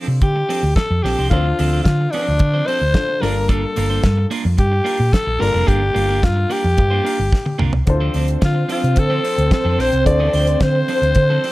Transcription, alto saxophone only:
0.22 G4
0.76 A4
1.03 G4
1.30 F4
1.84 F4
2.11 D4
2.67 C5
3.21 A#4
3.50 A4
4.59 G4
5.13 A4
5.40 A#4
5.68 G4
6.24 F4
6.52 G4
8.45 F4
8.72 F4
8.99 A4
9.53 A4
9.80 C5
10.06 D5
10.63 C5

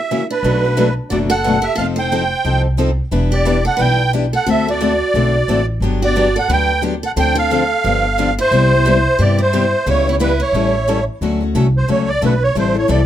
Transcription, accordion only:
Already playing: E5
0.32 B4
1.10 D5
1.30 F#5
1.63 E5
1.77 F5
1.99 G5
3.33 D5
3.67 F#5
3.81 G5
4.35 F#5
4.50 E5
4.70 D5
6.05 D5
6.39 F#5
6.53 G5
7.06 F#5
7.19 G5
7.38 F5
8.41 C5
9.22 D5
9.42 C5
9.90 C#5
10.12 C#5
10.22 B4
10.42 C#5
11.77 C5
11.91 C#5
12.09 D5
12.25 B4
12.43 C#5
12.59 C5
12.78 C#5
12.91 D5

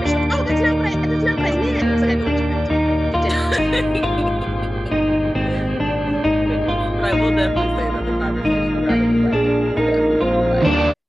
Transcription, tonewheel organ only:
Already playing: A#2 A#3 G4 D5
3.58 G#3 C4
7.14 G#3 A#3 F4
10.66 D#3 A#3 D5 G5

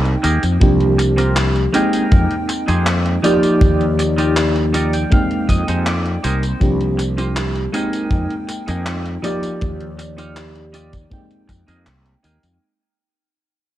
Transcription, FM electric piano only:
Already playing: G#3 A#3 C4 D#4 G5
0.60 F3 A#3 C4 D4 G4
1.72 G#3 A#3 C4 D#4 G5
3.23 F3 A#3 D#4 G4 D5
5.10 G#3 A#3 C4 D#4 G5
6.60 F3 A#3 C4 D4 G4
7.72 G#3 A#3 C4 D#4 G5
9.22 F3 A#3 D#4 G4 D5
11.10 G#3 A#3 C4 D#4 G5

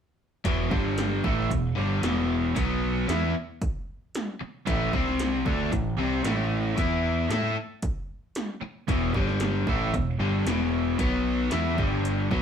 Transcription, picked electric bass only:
0.45 E1
0.71 G1
1.24 A1
1.51 E1
1.77 G1
2.02 E1
2.56 B1
3.09 E2
4.41 muted picked electric bass stroke
4.67 A1
4.94 C2
5.45 D2
5.72 A1
5.98 C2
6.24 A1
6.78 E2
7.30 A2
8.62 muted picked electric bass stroke
8.88 E1
9.15 G1
9.67 A1
9.94 E1
10.18 G1
10.46 E1
10.99 B1
11.52 E2
11.79 G1
12.31 B1

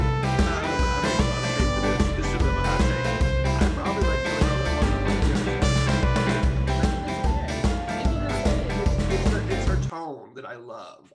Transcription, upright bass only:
0.00 C2
0.39 E2
0.79 D2
1.20 B1
1.60 G1
2.00 F1
2.40 F1
2.81 B1
3.21 C2
3.61 E2
4.01 D2
4.42 C2
4.66 D2
4.82 G1
5.22 B1
5.63 C2
6.03 B1
6.43 C2
7.24 D2
7.65 F2
8.05 G1
8.46 E1
8.86 F1
9.27 A1
9.51 G1
9.67 C2

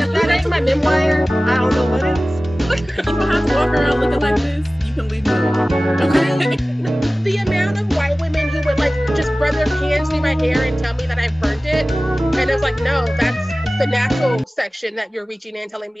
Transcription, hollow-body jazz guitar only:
0.23 A3 C#4 D#4
1.72 D#3 A3 C#4
2.16 E3 G#3 D4 F#4
3.77 D#3 A3 C#4
5.69 E3 A3 C#4
6.87 D#3 A3 C#4
7.47 E3 G#3 D4 F#4
9.08 D#3 A3 C#4
10.56 D#3 A3 C#4
11.73 D#3 A3 C#4
14.10 F#3 C4 E4

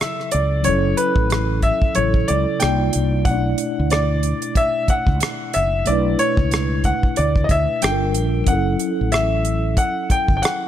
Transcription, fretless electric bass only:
0.34 C#2
0.67 F#1
1.17 A1
1.97 A1
2.30 C#2
2.63 C2
2.96 C2
3.27 B1
3.79 D2
4.89 muted fretless electric bass stroke
5.08 C#2
5.56 F#1
5.89 B1
6.39 C#2
7.19 D2
7.50 D2
7.84 G1
8.17 A#1
8.48 F#1
9.01 A1
10.11 muted fretless electric bass stroke
10.30 G1

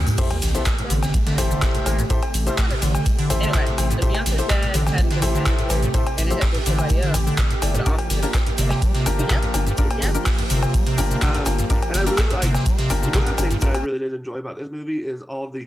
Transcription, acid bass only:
0.07 A2
0.18 A2
0.79 A2
0.90 D3
1.14 A3
1.27 D3
1.38 A1
1.51 D3
1.62 A2
1.75 A2
1.99 A2
2.10 A2
2.71 A2
2.82 D3
3.06 A3
3.19 D3
3.30 A1
3.43 D3
3.54 A2
3.67 A2
3.91 A2
4.02 A2
4.63 A2
4.74 D3
4.98 A3
5.11 D3
5.22 A1
5.35 D3
5.46 A2
5.59 A2
5.83 A2
5.94 A2
6.55 A2
6.66 D3
6.90 A3
7.03 D3
7.14 A1
7.27 D3
7.38 A2
7.51 A2
7.75 A2
7.86 G2
8.47 G2
8.58 C3
8.82 G3
8.95 C3
9.06 G1
9.19 C3
9.30 C3
9.43 G2
9.67 G2
9.78 G2
10.39 G2
10.50 C3
10.74 G3
10.87 C3
10.98 G1
11.11 C3
11.22 C3
11.35 G2
11.59 G2
11.70 G2
12.31 G2
12.42 C3
12.66 G3
12.79 C3
12.90 G1
13.03 C3
13.14 C3
13.27 G2
13.51 G2
13.62 G2

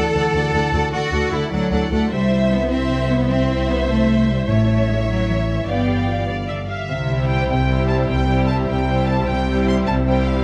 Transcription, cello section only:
Already playing: A4
0.94 F#4
1.33 E4
1.53 F#3
1.93 A3
2.12 G3
2.51 B3
2.72 C4
3.10 B3
3.30 C4
3.69 B3
3.88 A3
4.29 G3
4.49 A3
4.89 G#3
5.09 F#3
5.50 E3
5.70 B3
6.90 C3
7.50 C3
8.09 C3
8.69 C3
9.28 C3
9.88 C3

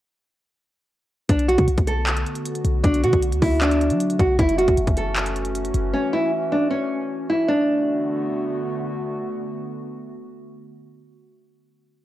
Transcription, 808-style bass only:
1.29 B1
1.58 B2
1.68 B1
1.78 B1
2.65 B1
2.84 B1
3.03 B2
3.13 B1
3.32 D2
3.42 D2
3.91 F#3
4.19 B1
4.39 F#1
4.68 F#1
4.78 F#1
4.87 F#1
5.74 F#1

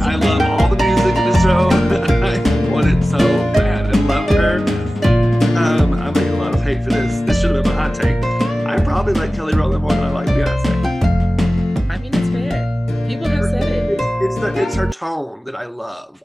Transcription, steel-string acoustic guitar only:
Already playing: G2
0.24 G#2
0.60 A#2
0.96 D3 A#3 D4 F4
1.15 D4 F4
1.35 F2
1.71 D3 A#3 D4 F4
1.90 D4 F4
2.08 A#2
2.45 D3 A#3 D4 F4
2.83 F2
3.19 D3 A#3 D4 F4
3.38 D4 F4
3.57 G#2
3.94 G#3 C4 D#4 G#4
4.12 D#4 G#4
4.31 G2
4.68 G#2
5.04 A#2
5.40 D3 A#3 D4 F4
5.78 F2
6.15 D3 A#3 D4 F4
6.53 A#2
6.90 D3 A#3 D4 F4
7.27 F2
7.64 D3 A#3 D4 F4
8.02 A#2
8.39 D3 A#3 D4 F4
8.78 G#2
9.15 G2
9.52 F2
9.89 F3 A3 C4 F4
10.27 C3
10.65 F3 A3 C4 F4
10.83 C4 F4
11.01 F2
11.38 F3 A3 C4 F4
11.77 C3
12.12 F3 A3 C4 F4
12.51 A#2
12.88 D3 A#3 D4 F4
13.26 F2
13.61 D3 A#3 D4 F4
13.99 A#2
14.36 D3 A#3 D4 F4
14.54 D4 F4
14.73 F2

